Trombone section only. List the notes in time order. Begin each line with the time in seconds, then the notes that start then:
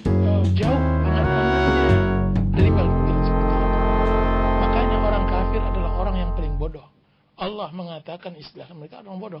0.63 C4
1.01 E3 A#3 C#4
1.22 A#3 C#4 F#4
2.60 F2 C3 D#3 A3